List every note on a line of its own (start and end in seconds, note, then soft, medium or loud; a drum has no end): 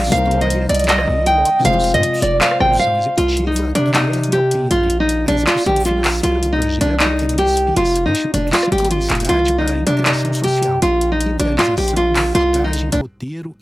0.00 0.13 D3 medium
0.00 0.14 F3 medium
0.00 0.12 A#3 medium
0.00 0.10 F4 medium
0.00 0.12 A#4 medium
0.07 1.58 C3 medium
0.07 1.61 G3 medium
0.12 0.67 C2 loud
0.12 1.62 A#3 medium
0.12 1.63 D#4 medium
0.12 0.66 C5 loud
0.12 0.39 F5 loud
0.12 closed hi-hat medium
0.18 1.65 A#4 medium
0.31 closed hi-hat medium
0.41 0.68 D#5 medium
0.41 closed hi-hat medium
0.50 closed hi-hat medium
0.69 1.06 C2 loud
0.69 0.84 D5 medium
0.69 1.61 D#5 medium
0.69 closed hi-hat medium
0.74 closed hi-hat medium
0.79 closed hi-hat medium
0.84 closed hi-hat soft
0.88 1.24 D#5 medium
0.88 clap loud
0.88 closed hi-hat medium
0.99 cross-stick medium
1.08 1.44 C2 loud
1.26 1.63 G5 medium
1.26 closed hi-hat medium
1.45 closed hi-hat medium
1.59 3.12 C3 medium
1.59 3.13 F3 medium
1.65 1.96 F1 loud
1.65 3.15 G#3 medium
1.65 3.16 F4 medium
1.65 2.01 C5 loud
1.65 1.92 F5 loud
1.65 closed hi-hat medium
1.70 3.17 G#4 medium
1.84 closed hi-hat soft
1.94 2.03 G#2 loud
1.94 2.21 D#5 medium
1.94 closed hi-hat medium
2.03 2.21 D#5 medium
2.03 closed hi-hat medium
2.22 2.41 F1 loud
2.22 2.37 D5 medium
2.22 2.40 D5 medium
2.22 closed hi-hat medium
2.41 3.14 C5 medium
2.41 2.56 F5 medium
2.41 clap loud
2.41 closed hi-hat medium
2.51 cross-stick medium
2.60 2.79 G#1 loud
2.60 2.75 G5 medium
2.60 cross-stick medium
2.79 3.15 F5 medium
3.17 3.73 C2 loud
3.17 3.45 F4 loud
3.17 closed hi-hat medium
3.37 closed hi-hat medium
3.47 3.73 D#4 medium
3.56 closed hi-hat medium
3.75 4.67 C3 loud
3.75 3.90 D4 medium
3.75 closed hi-hat medium
3.94 4.30 D#4 medium
3.94 clap loud
3.94 closed hi-hat medium
4.13 closed hi-hat soft
4.24 closed hi-hat medium
4.32 4.68 G4 medium
4.32 closed hi-hat medium
4.51 closed hi-hat medium
4.71 5.26 A#1 loud
4.71 4.98 F4 medium
4.71 closed hi-hat medium
4.90 closed hi-hat medium
5.00 5.26 D#4 medium
5.09 closed hi-hat medium
5.28 5.46 A#1 loud
5.28 5.43 D4 medium
5.28 closed hi-hat medium
5.47 5.62 F4 loud
5.47 clap loud
5.47 closed hi-hat medium
5.66 6.21 A#1 loud
5.66 5.81 G4 medium
5.66 closed hi-hat soft
5.76 closed hi-hat medium
5.85 6.21 F4 medium
5.85 closed hi-hat medium
6.04 clap medium
6.04 open hi-hat medium
6.23 6.79 C2 loud
6.23 6.51 F4 loud
6.23 closed hi-hat medium
6.43 closed hi-hat medium
6.53 6.79 D#4 medium
6.62 closed hi-hat medium
6.81 7.73 C2 loud
6.81 6.96 D4 medium
6.81 closed hi-hat medium
7.00 7.36 D#4 medium
7.00 clap loud
7.00 closed hi-hat medium
7.19 closed hi-hat soft
7.29 closed hi-hat medium
7.38 7.74 G4 medium
7.38 closed hi-hat medium
7.57 closed hi-hat medium
7.76 8.07 F1 loud
7.76 8.04 F4 loud
7.76 closed hi-hat medium
7.96 closed hi-hat medium
8.06 8.14 G#2 loud
8.06 8.32 D#4 medium
8.15 closed hi-hat medium
8.34 8.52 F1 loud
8.34 8.48 D4 medium
8.34 closed hi-hat medium
8.53 8.68 F4 medium
8.53 clap loud
8.53 closed hi-hat medium
8.63 cross-stick medium
8.72 9.09 G#1 loud
8.72 8.87 G4 medium
8.72 closed hi-hat medium
8.78 closed hi-hat medium
8.85 closed hi-hat medium
8.91 9.27 F4 medium
8.91 closed hi-hat medium
9.10 9.29 F1 loud
9.10 clap medium
9.10 closed hi-hat soft
9.10 open hi-hat medium
9.15 closed hi-hat medium
9.20 closed hi-hat medium
9.25 closed hi-hat medium
9.29 9.84 C2 loud
9.29 9.57 F4 loud
9.29 closed hi-hat medium
9.48 closed hi-hat medium
9.58 9.85 D#4 medium
9.68 closed hi-hat medium
9.87 10.78 C3 loud
9.87 10.01 D4 medium
9.87 closed hi-hat medium
10.06 10.42 D#4 medium
10.06 clap loud
10.06 closed hi-hat medium
10.25 closed hi-hat soft
10.35 closed hi-hat medium
10.44 10.80 G4 medium
10.44 closed hi-hat medium
10.63 closed hi-hat medium
10.82 11.37 A#1 loud
10.82 11.10 F4 loud
10.82 closed hi-hat medium
11.01 closed hi-hat medium
11.12 11.38 D#4 medium
11.21 closed hi-hat medium
11.39 11.58 A#1 loud
11.39 11.54 D4 medium
11.39 closed hi-hat medium
11.59 11.73 F4 loud
11.59 clap loud
11.59 closed hi-hat medium
11.78 12.33 A#1 loud
11.78 11.92 G4 medium
11.78 closed hi-hat soft
11.88 closed hi-hat medium
11.96 12.33 F4 medium
11.96 closed hi-hat medium
12.15 clap medium
12.15 open hi-hat medium
12.35 12.90 C2 loud
12.35 12.62 F4 loud
12.35 closed hi-hat medium
12.54 closed hi-hat medium
12.64 12.91 D#4 medium
12.73 closed hi-hat medium
12.92 13.01 C2 loud
12.92 13.01 D4 medium
12.92 closed hi-hat medium